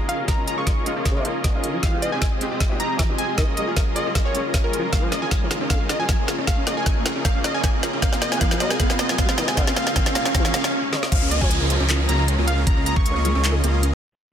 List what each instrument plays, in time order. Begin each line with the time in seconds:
Already playing: ambient pad A#3 D#4 F4 C#5, riser
0.00 supersaw synth C#4 F4 G#4 A#4 D#5, grand piano F4
0.09 digital synth lead F5, closed hi-hat
0.27 grand piano G#3 A#3 D#4 F4, supersaw synth G#4 D#5, digital synth lead A#5, kick, snare, closed hi-hat
0.48 digital synth lead A#5, closed hi-hat
0.57 grand piano G#3 A#3 D#4 F4, supersaw synth C#4 F4 G#4 A#4 D#5, digital synth lead C#6
0.67 kick, snare, closed hi-hat
0.77 supersaw synth C#4 F4 G#4 A#4 D#5
0.85 grand piano G#3 A#3 D#4 F4, closed hi-hat
0.96 supersaw synth C#4 F4 G#4 A#4 D#5
1.05 kick, snare, closed hi-hat
1.15 grand piano G#3 A#3 D#4 F4
1.25 supersaw synth C#4 F4 G#4 A#4 D#5, closed hi-hat
1.44 kick, snare, closed hi-hat
1.53 grand piano G#3 A#3 D#4 F4, supersaw synth C#4 F4 G#4 A#4 D#5
1.64 closed hi-hat
1.82 grand piano G#3 C4 D#4 G4, ambient pad G#3 G4 D#5, digital synth lead F5, kick, snare, closed hi-hat
2.02 digital synth lead D#5, closed hi-hat
2.12 grand piano G#3 C4 D#4 G4, supersaw synth C4 F4 G4 G#4 D#5, digital synth lead G#5
2.22 digital synth lead G#5, kick, snare, closed hi-hat
2.32 supersaw synth C4 F4 G4 G#4 D#5
2.40 grand piano G#3 C4 D#4 G4, closed hi-hat
2.51 supersaw synth C4 F4 G4 G#4 D#5
2.60 kick, snare, closed hi-hat
2.70 grand piano G#3 C4 D#4 G4
2.80 supersaw synth C4 F4 G4 G#4 D#5, digital synth lead A#5, closed hi-hat
2.99 kick, snare, closed hi-hat
3.08 grand piano G#3 C4 D#4 G4, supersaw synth C4 F4 G4 G#4 D#5
3.18 digital synth lead G#5, closed hi-hat
3.37 ambient pad G#3 D#4 C#5, grand piano A#3 C#4 F4 G#4, digital synth lead D#5, kick, snare, closed hi-hat
3.57 digital synth lead D#5, closed hi-hat
3.66 grand piano A#3 C#4 F4 G#4, supersaw synth C#4 F4 G#4 A#4 D#5
3.76 kick, snare, closed hi-hat
3.87 supersaw synth C#4 F4 G#4 A#4 D#5
3.95 grand piano A#3 C#4 F4 G#4, digital synth lead D#5, closed hi-hat
4.06 supersaw synth C#4 F4 G#4 A#4 D#5
4.15 kick, snare, closed hi-hat
4.24 grand piano A#3 C#4 F4 G#4, digital synth lead C#5
4.34 supersaw synth C#4 F4 G#4 A#4 D#5, closed hi-hat
4.54 kick, snare, closed hi-hat
4.63 grand piano A#3 C#4 F4 G#4, supersaw synth C#4 F4 G#4 A#4 D#5, digital synth lead A#4
4.73 closed hi-hat
4.92 synth arpeggio sound A#3, ambient pad A#3, supersaw synth C#4 F4 G#4 A#4 D#5, digital synth lead F5, kick, snare, closed hi-hat
5.03 synth arpeggio sound C#4
5.12 synth arpeggio sound A#3, digital synth lead D#5, snare, closed hi-hat
5.22 supersaw synth C#4 F4 G#4 A#4 D#5, synth arpeggio sound F4, digital synth lead G#5
5.31 kick, snare, closed hi-hat
5.41 synth arpeggio sound A#3, supersaw synth C#4 F4 G#4 A#4 D#5
5.51 synth arpeggio sound F4, snare, closed hi-hat
5.61 supersaw synth C#4 F4 G#4 A#4 D#5, synth arpeggio sound C#4
5.70 synth arpeggio sound A#3, digital synth lead F5, kick, snare, closed hi-hat
5.80 synth arpeggio sound C#4
5.89 synth arpeggio sound A#3, digital synth lead D#5, snare, closed hi-hat
6.00 supersaw synth C#4 F4 G#4 A#4 D#5, synth arpeggio sound F4, digital synth lead G#5
6.09 digital synth lead G#5, kick, snare, closed hi-hat
6.19 synth arpeggio sound A#3, supersaw synth C#4 F4 G#4 A#4 D#5
6.28 synth arpeggio sound F4, snare, closed hi-hat
6.38 supersaw synth C#4 F4 G#4 A#4 D#5, synth arpeggio sound C#4
6.47 synth arpeggio sound A#3, supersaw synth C#4, digital synth lead F5, kick, snare, closed hi-hat
6.58 synth arpeggio sound C#4
6.67 synth arpeggio sound A#3, digital synth lead D#5, snare, closed hi-hat
6.77 supersaw synth C#4 F4 G#4 A#4 D#5, synth arpeggio sound F4, digital synth lead G#5
6.86 kick, snare, closed hi-hat
6.96 synth arpeggio sound A#3, supersaw synth C#4 F4 G#4 A#4 D#5
7.06 synth arpeggio sound F4, snare, closed hi-hat
7.16 supersaw synth C#4 F4 G#4 A#4 D#5, synth arpeggio sound C#4
7.25 synth arpeggio sound A#3, supersaw synth C#4 F4 G#4 A#4 D#5, digital synth lead F5, kick, snare, closed hi-hat
7.35 synth arpeggio sound C#4
7.44 synth arpeggio sound A#3, digital synth lead D#5, snare, closed hi-hat
7.54 supersaw synth C#4 F4 G#4 A#4 D#5, synth arpeggio sound F4, digital synth lead G#5
7.64 kick, snare, closed hi-hat
7.74 synth arpeggio sound A#3, supersaw synth C#4 F4 G#4 A#4 D#5
7.83 synth arpeggio sound F4, snare, closed hi-hat
7.93 supersaw synth C#4 F4 G#4 A#4 D#5, synth arpeggio sound C#4
8.02 ambient pad G#3 F4 G4 D#5, synth arpeggio sound A#3, digital synth lead F5, kick, snare, closed hi-hat
8.13 synth arpeggio sound C4, snare
8.22 synth arpeggio sound A#3, digital synth lead D#5, snare, closed hi-hat
8.32 supersaw synth C4 F4 G#4 A#4 D#5, synth arpeggio sound F4, digital synth lead G#5, snare
8.41 synth arpeggio sound A#3, supersaw synth C4 F4 G#4 A#4 D#5, digital synth lead F5, kick, snare, closed hi-hat
8.51 synth arpeggio sound C4, snare
8.60 synth arpeggio sound A#3, digital synth lead D#5, snare, closed hi-hat
8.70 supersaw synth C4 F4 G#4 A#4 D#5, synth arpeggio sound F4, digital synth lead G#5, snare
8.79 synth arpeggio sound A#3, supersaw synth C4 G#4 D#5, digital synth lead F5, kick, snare, closed hi-hat
8.90 synth arpeggio sound C4, snare
8.99 synth arpeggio sound A#3, digital synth lead D#5, snare, closed hi-hat
9.09 supersaw synth C4 F4 G#4 A#4 D#5, synth arpeggio sound F4, digital synth lead G#5, snare
9.18 synth arpeggio sound A#3, supersaw synth F4 G#4 A#4 D#5, digital synth lead F5, kick, snare, closed hi-hat
9.29 synth arpeggio sound C4, snare
9.38 synth arpeggio sound A#3, digital synth lead D#5, snare, closed hi-hat
9.48 supersaw synth C4 F4 G#4 A#4 D#5, synth arpeggio sound F4, digital synth lead G#5, snare
9.57 synth arpeggio sound A#3, supersaw synth C#4 F4 G#4 A#4 D#5, ambient pad D#4 F4 C#5, digital synth lead F5, kick, snare, closed hi-hat
9.67 synth arpeggio sound C#4, snare
9.76 synth arpeggio sound A#3, supersaw synth C#4 F4 G#4 A#4 D#5, digital synth lead F5, snare, closed hi-hat
9.87 synth arpeggio sound C#4, snare
9.96 synth arpeggio sound A#3, supersaw synth C#4 F4 G#4 D#5, digital synth lead F5, kick, snare, closed hi-hat
10.06 synth arpeggio sound C#4, snare
10.15 synth arpeggio sound A#3, supersaw synth C#4 F4 G#4 A#4 D#5, digital synth lead F5, snare, closed hi-hat
10.25 synth arpeggio sound C#4, snare
10.34 synth arpeggio sound A#3, supersaw synth C#4 F4 G#4 A#4, digital synth lead F5, kick, snare, closed hi-hat
10.45 synth arpeggio sound C#4, snare
10.54 synth arpeggio sound A#3, supersaw synth C#4 F4 G#4 A#4 D#5, digital synth lead F5, snare, closed hi-hat
10.64 synth arpeggio sound C#4, snare
10.93 snare
11.03 snare
11.12 detuned saw bass C#2, synth arpeggio sound A#3, supersaw synth C#4 F4 G#4 A#4 D#5, digital synth lead F5, kick, closed hi-hat, crash, downlifter
11.22 synth arpeggio sound C#4
11.31 synth arpeggio sound A#3, digital synth lead D#5, closed hi-hat
11.41 detuned saw bass C#2, supersaw synth C#4 F4 A#4, synth arpeggio sound F4, digital synth lead G#5, kick
11.50 digital synth lead G#5, closed hi-hat
11.61 detuned saw bass C#2, synth arpeggio sound A#3, supersaw synth C#4 F4 G#4 A#4 D#5
11.70 synth arpeggio sound F4, closed hi-hat
11.80 detuned saw bass C#2, supersaw synth C#4 F4 G#4 A#4 D#5, synth arpeggio sound C#4
11.89 synth arpeggio sound D#4, clap, closed hi-hat
12.09 detuned saw bass C#2, synth arpeggio sound A#3, supersaw synth C#4 F4 G#4 A#4 D#5, digital synth lead A#5, closed hi-hat
12.19 synth arpeggio sound F4
12.28 synth arpeggio sound C#4, closed hi-hat
12.38 detuned saw bass C#2, synth arpeggio sound A#3, supersaw synth C#4 F4 G#4 A#4 D#5
12.47 digital synth lead F5, closed hi-hat
12.58 synth arpeggio sound C#4
12.67 detuned saw bass C#2, synth arpeggio sound A#3, digital synth lead A#5, kick, closed hi-hat
12.77 synth arpeggio sound C#4
12.86 synth arpeggio sound A#3, digital synth lead A#5, closed hi-hat
12.96 detuned saw bass C#2, supersaw synth C#4 F4 G#4 A#4 D#5, synth arpeggio sound F4, digital synth lead C#6, kick
13.06 closed hi-hat
13.16 detuned saw bass C#2, synth arpeggio sound A#3, supersaw synth C#4 F4 G#4 A#4 D#5
13.25 synth arpeggio sound F4, closed hi-hat
13.35 detuned saw bass C#2, supersaw synth C#4 F4 G#4 A#4 D#5, synth arpeggio sound C#4
13.44 synth arpeggio sound D#4, clap, closed hi-hat
13.63 detuned saw bass C#2, synth arpeggio sound A#3, supersaw synth C#4 F4 G#4 A#4 D#5, closed hi-hat
13.74 synth arpeggio sound F4
13.83 synth arpeggio sound C#4, closed hi-hat